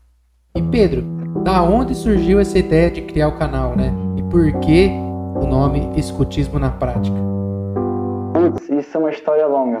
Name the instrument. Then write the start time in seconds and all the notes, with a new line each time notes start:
grand piano
0.55 E2
1.35 G3 E4 F#4
2.15 G3 E4 F#4
3.76 F#2
4.53 C4 D4 F#4
5.35 C4 D4 F#4
6.95 G2
7.76 B3 F4 G4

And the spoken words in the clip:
E Pedro, da onde surgiu essa ideia de criar o canal, né? E por que o nome Escutismo na Prática? Putz, isso é uma história longa.